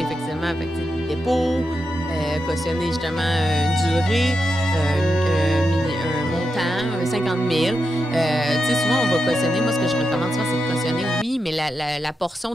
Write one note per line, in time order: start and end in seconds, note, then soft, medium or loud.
0.00 0.33 B2 medium
0.00 0.39 D4 medium
0.00 0.37 A4 medium
0.00 0.37 F#5 soft
0.36 3.13 E2 medium
0.36 1.26 E4 soft
0.36 1.73 G4 medium
0.36 1.29 G5 soft
1.27 1.74 E4 medium
1.27 3.19 B5 medium
1.73 2.22 D4 medium
2.20 2.66 C#4 medium
2.20 3.18 B4 medium
2.67 3.18 B3 medium
3.16 5.80 F#2 medium
3.16 4.08 A#3 medium
3.16 4.08 F#5 medium
3.16 4.09 A#5 soft
4.06 4.95 C#4 medium
4.06 4.95 E5 medium
4.06 4.50 F#5 medium
4.51 4.94 A#5 medium
4.94 5.38 F#4 medium
4.94 5.86 C#5 medium
4.94 5.85 A#5 medium
5.38 5.83 E4 medium
5.83 10.99 B2 medium
5.83 6.74 D4 medium
5.83 7.16 B4 medium
5.83 6.31 B5 medium
6.30 10.17 F#5 medium
6.72 7.59 F#4 medium
7.59 8.04 E4 medium
8.03 8.49 D4 medium
8.48 11.05 D#4 medium
8.48 9.35 D#5 loud
9.33 10.17 C#5 loud
10.16 11.03 B4 loud
10.16 11.05 F#5 medium
11.03 11.22 B2 medium
11.03 11.22 B3 medium
11.03 11.22 D#5 loud
11.03 11.22 G#5 medium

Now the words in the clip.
effectivement. Sais, des dépôts, euh, cautionner justement une durée, euh, un, mini- un montant, un 50 000. Euh, tu sais, souvent, on va cautionner. Moi, ce que je recommande souvent, c'est de cautionner, oui, mais la, la- la portion